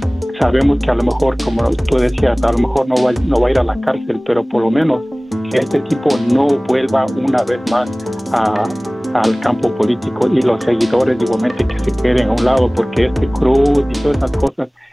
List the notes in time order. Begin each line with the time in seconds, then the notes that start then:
Already playing: A3 G4
0.02 E2 C4, kick, closed hi-hat
0.22 A4, closed hi-hat
0.42 A1 C4, kick, closed hi-hat
0.61 A1 A3, kick, closed hi-hat
0.81 C4, closed hi-hat
1.00 G4, closed hi-hat
1.11 closed hi-hat
1.20 C4, closed hi-hat
1.39 A3, snare, closed hi-hat
1.59 A1 C4, kick, closed hi-hat
1.66 closed hi-hat
1.72 closed hi-hat
1.79 G1 A4, kick, closed hi-hat
1.85 closed hi-hat
1.92 closed hi-hat
1.98 C4, closed hi-hat, open hi-hat
2.09 closed hi-hat
2.18 A1 A3, kick, closed hi-hat
2.37 C4, closed hi-hat
2.43 closed hi-hat
2.48 closed hi-hat
2.53 closed hi-hat
2.57 G4, closed hi-hat
2.77 C4, closed hi-hat
2.96 A3, snare, closed hi-hat
3.16 A1 C4, kick, closed hi-hat
3.36 A4, closed hi-hat
3.55 A1 C4, kick, closed hi-hat
3.75 A3
3.94 C4
4.14 G4
4.34 C4
4.53 A3
4.73 C4
4.93 A4
5.12 C4
5.31 A2 A3, closed hi-hat
5.51 G3 C4, closed hi-hat
5.56 closed hi-hat
5.62 closed hi-hat
5.66 closed hi-hat
5.71 A3 G4, closed hi-hat
5.90 C4, closed hi-hat
6.10 A3 E4, snare, closed hi-hat
6.30 A2 C4, closed hi-hat
6.49 G3 A4, closed hi-hat
6.69 A3 C4, closed hi-hat
6.88 A2 A3, closed hi-hat
7.08 G3 C4, closed hi-hat
7.28 A3 G4, closed hi-hat
7.38 closed hi-hat
7.47 C4, closed hi-hat
7.67 A3 E4, snare, closed hi-hat
7.87 A2 C4, closed hi-hat
7.93 closed hi-hat
8.00 closed hi-hat
8.06 G3 A4, closed hi-hat
8.13 closed hi-hat
8.19 closed hi-hat
8.26 A3 C4, closed hi-hat, open hi-hat
8.36 closed hi-hat
8.45 A2 A3, closed hi-hat
8.56 cross-stick
8.64 G3 C4, closed hi-hat
8.70 closed hi-hat
8.75 closed hi-hat
8.80 closed hi-hat
8.84 A3 G4, closed hi-hat
9.04 C4, closed hi-hat
9.24 A3 E4, snare, closed hi-hat
9.43 A2 C4, closed hi-hat
9.63 G3 A4, closed hi-hat
9.83 A3 C4, closed hi-hat
10.02 A2 A3, closed hi-hat
10.21 G3 C4, closed hi-hat
10.41 A3 G4, closed hi-hat
10.61 C4, cross-stick, closed hi-hat
10.80 A3 E4, snare, closed hi-hat
11.00 A2 C4, closed hi-hat
11.19 G3 A4, closed hi-hat
11.26 closed hi-hat
11.33 closed hi-hat
11.39 A3 C4, closed hi-hat
11.50 cross-stick
11.59 A1 A2 A3, kick, closed hi-hat
11.70 cross-stick
11.79 G3 C4, closed hi-hat
11.84 closed hi-hat
11.89 closed hi-hat
11.94 closed hi-hat
11.98 A3 G4, closed hi-hat
12.18 C4, closed hi-hat
12.37 A3 E4, snare, closed hi-hat
12.57 E2 A2 C4, kick, closed hi-hat
12.77 G3 A4, closed hi-hat
12.96 A1 A3 C4, kick, closed hi-hat
13.16 A1 A2 A3, kick, closed hi-hat
13.36 G3 C4, closed hi-hat
13.55 A3 G4, closed hi-hat
13.66 closed hi-hat
13.75 C4, closed hi-hat
13.94 A3 E4, snare, closed hi-hat
14.14 A1 A2 C4, kick, closed hi-hat
14.21 closed hi-hat
14.27 closed hi-hat
14.34 G1 G3 A4, kick, closed hi-hat
14.40 closed hi-hat